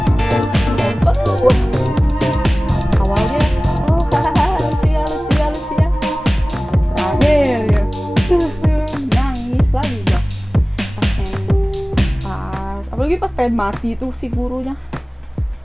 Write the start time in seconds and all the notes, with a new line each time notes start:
Already playing: A5
0.07 A#1 A#3 C4 D4 F4 A4, muted clean electric guitar stroke, kick, closed hi-hat
0.19 A#3 D4 A4, muted slap bass stroke, closed hi-hat
0.30 A#2 A#3 C4 D4 F4 A4, open hi-hat
0.43 muted slap bass stroke, closed hi-hat
0.54 A#1 A#3 D4 A4, kick, snare, closed hi-hat
0.67 A#3 C4 D4 F4 A4, closed hi-hat
0.78 A#2 A#3 D4 A4, open hi-hat
0.91 closed hi-hat
1.02 G1 F4 A#4 G5, kick, closed hi-hat
1.15 muted slap bass stroke, closed hi-hat
1.26 G2, open hi-hat
1.38 muted slap bass stroke, closed hi-hat
1.50 G1, kick, snare, closed hi-hat
1.62 closed hi-hat
1.73 C3 D#4 C5 A#5, open hi-hat
1.86 closed hi-hat
1.97 C2, kick, closed hi-hat
2.10 muted slap bass stroke, closed hi-hat
2.21 C3, snare, open hi-hat
2.33 muted slap bass stroke, closed hi-hat
2.45 C2, kick, snare, closed hi-hat
2.57 closed hi-hat
2.69 F1 F4 D#5 A5, open hi-hat
2.81 closed hi-hat
2.93 F2, kick, closed hi-hat
3.05 muted slap bass stroke, closed hi-hat
3.16 F1, snare, open hi-hat
3.29 muted slap bass stroke, closed hi-hat
3.40 F2, kick, snare, closed hi-hat
3.53 closed hi-hat
3.64 F1, open hi-hat
3.76 closed hi-hat
3.88 A#1 D4 A#4 A5, kick, closed hi-hat
4.00 muted slap bass stroke, closed hi-hat
4.12 A#2, open hi-hat
4.24 muted slap bass stroke, closed hi-hat
4.35 A#1, kick, snare, closed hi-hat
4.48 closed hi-hat
4.59 A#2, open hi-hat
4.72 closed hi-hat
4.83 F4 G5, kick
5.07 open hi-hat
5.31 kick, snare
5.54 D#4 C5 A#5, open hi-hat
5.78 kick
6.02 snare, open hi-hat
6.26 kick, snare
6.50 F4 D#5 A5, open hi-hat
6.74 kick
6.97 snare, open hi-hat
7.21 kick, snare
7.45 open hi-hat
7.69 D4 A#4 A5, kick
7.93 open hi-hat
8.16 kick, snare
8.40 open hi-hat
8.64 kick
8.88 open hi-hat
9.12 kick, snare
9.35 open hi-hat
9.59 kick
9.83 snare, open hi-hat
10.07 kick, snare
10.31 open hi-hat
10.55 kick
10.78 snare, open hi-hat
11.02 kick, snare
11.26 open hi-hat
11.50 kick
11.74 open hi-hat
11.97 kick, snare
12.21 open hi-hat